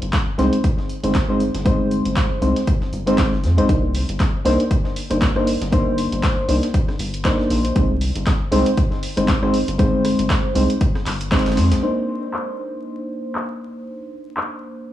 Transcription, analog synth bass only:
0.02 G1
0.39 C2
1.04 G1
1.55 G1
2.05 G1
2.42 C2
2.93 G1
3.33 G1
3.44 F2
3.58 A#1
3.69 C2
4.09 G1
4.46 C2
5.11 G1
5.61 G1
6.12 G1
6.49 C2
7.00 G1
7.50 A#1
7.76 C2
8.16 G1
8.52 C2
9.17 G1
9.68 G1
10.19 G1
10.55 C2
11.06 G1
11.46 G1
11.57 F2
11.72 A#1

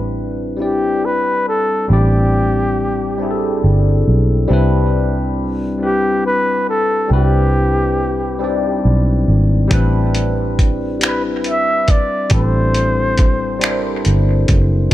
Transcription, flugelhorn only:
0.62 G4
1.05 B4
1.48 A4
1.93 G4
5.84 G4
6.27 B4
6.69 A4
7.13 G4
11.07 B4
11.49 E5
11.91 D5
12.33 C5

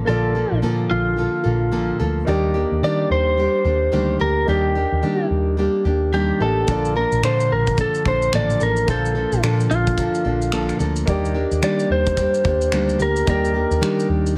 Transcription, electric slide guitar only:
0.07 A4
0.91 F4
2.84 D5
3.12 C5
4.21 A#4
4.49 G4
6.14 G4
6.42 A4
6.97 A#4
7.25 C5
7.52 A#4
7.81 A4
8.08 C5
8.35 D5
8.63 A#4
8.91 A4
9.71 F4
11.64 D5
11.92 C5
13.02 A#4
13.30 A#4

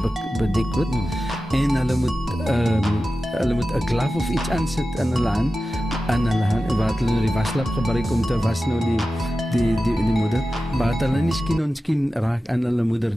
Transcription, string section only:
5.16 E3 A3 F#4 C#5
8.24 E3 B3 G#4 E5
11.31 F#3 C#4 A4 E5

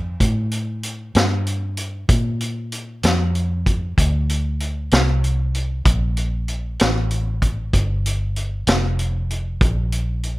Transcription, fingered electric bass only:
Already playing: F2
0.21 A2
1.15 G2
2.09 A#2
3.04 F2
3.98 D2
4.92 C2
5.85 A#1
6.81 A1
7.74 G1
8.67 F1
9.61 A#1

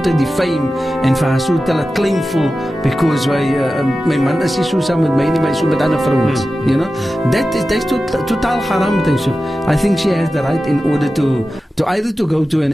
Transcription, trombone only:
0.04 B3
0.23 D4
0.41 C4
1.56 B3
1.95 A3
2.33 G3
2.52 B3
2.71 A3
3.07 B3
3.27 G3
3.46 A3
3.82 B3
4.19 C4
4.55 B3
4.73 D#4
4.92 E4
5.62 C4
7.03 E4
7.75 F#4
8.12 G4
8.83 D4
9.19 E4
10.11 D4
10.30 C4
10.90 B3
11.10 A3
11.50 G3

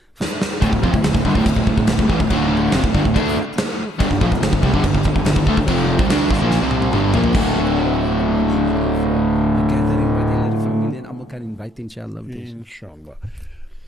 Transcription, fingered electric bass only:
0.62 D1
0.73 D1
0.84 F1
0.94 D1
1.04 D1
1.14 D1
1.25 G1
1.35 D1
1.46 D1
1.56 D1
1.67 D1
1.77 D1
1.89 D1
1.99 D1
2.10 A1
2.20 D1
2.30 D1
2.73 F1
2.84 D1
2.94 G1
3.05 D1
3.16 D2
4.00 G1
4.11 G1
4.21 A#1
4.32 G1
4.42 G1
4.52 G1
4.63 C2
4.74 G1
4.84 G1
4.94 G1
5.05 G1
5.15 G1
5.25 G1
5.36 G1
5.47 D2
5.57 G1
5.68 F1
5.99 C2
6.08 D2
6.30 G1
6.41 A#1
6.62 C2
6.93 G1
7.14 A#1
7.34 D1

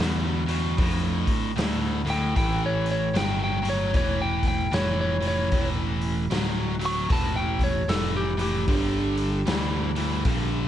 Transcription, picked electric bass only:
0.00 E2
0.79 F2
1.28 muted picked electric bass stroke
1.57 D2
2.36 A1
3.15 G1
3.94 E1
4.73 F1
5.53 E1
6.31 D1
7.10 E1
7.88 F1
8.68 G1
9.47 D2
10.25 A#1

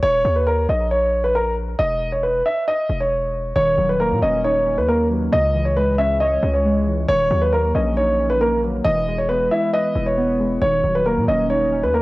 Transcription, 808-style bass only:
0.03 D#1
0.25 D#2
0.69 A#1
1.79 E1
2.90 E1
3.56 D#1
3.78 D#1
4.11 A#2
4.22 D#1
4.77 D#2
5.32 C#2
6.43 C#2
7.09 D#1
7.31 D#2
7.75 A#1
8.85 E1
9.96 E1
10.62 D#1
10.84 D#1
11.17 A#2
11.28 D#1
11.83 D#2

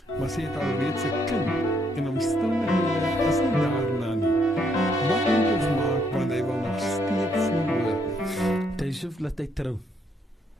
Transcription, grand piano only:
0.09 E5
0.60 B4
0.95 A4
1.12 D5
1.47 E5
1.64 A4
1.98 E5
2.16 E5
2.68 C5
3.02 B4
3.19 D5
3.53 E5
3.71 B4
4.05 E5
4.22 E5
4.57 D5
4.74 C5
5.09 B4
5.26 D5
5.60 E5
5.78 B4
6.12 E5
6.29 E5
6.64 D5
6.81 B4
7.16 A4
7.33 D5
7.68 E5
7.85 A4
8.19 E5
8.37 B4

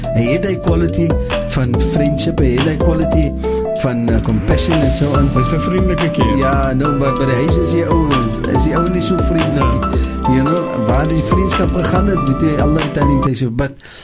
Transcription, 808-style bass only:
Already playing: E1
0.46 B2
0.57 E1
0.67 E2
0.89 G2
1.10 E1
1.31 E1
1.63 G2
1.74 A1
2.16 A2
2.27 A1
2.38 A1
2.59 A2
2.70 A1
2.80 C2
3.12 C2
4.08 A1
4.40 A2
4.51 E2
4.72 A1
4.82 A1
5.04 A2
5.14 E1
5.57 G2
5.68 E1
5.78 E1
6.21 B1
6.53 E1
7.27 B2
7.38 E1
7.48 E2
7.70 G2
7.91 E1
8.12 E1
8.44 G2
8.55 A1
8.97 A2
9.08 A1
9.19 A1
9.40 A2
9.51 A1
9.61 C2
9.93 C2
10.89 A1
11.21 A2
11.31 E2
11.53 A1
11.63 A1
11.85 A2
11.95 E1
12.38 G2
12.48 E1
12.59 E1
13.02 B1

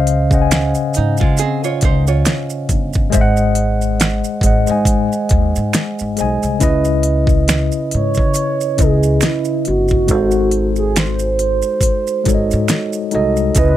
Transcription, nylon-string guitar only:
0.96 D#4
1.20 G#3 F4
1.39 C4 G#4
1.64 F4 C#5
1.85 D#4 C5
2.08 F4 C#5

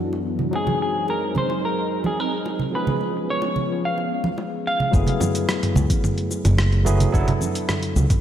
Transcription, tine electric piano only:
Already playing: F#3 B3 D4 E4 A4
0.51 F#3 G#3 C4 D#4
0.55 G#4
2.71 F3 G#3 B3 C#4
2.76 G#4
4.91 F#3 A3 B3 E4
4.96 G#4
6.84 F#3 A3 B3 E4 G#4
7.12 F#3 B3 D4 E4 A4

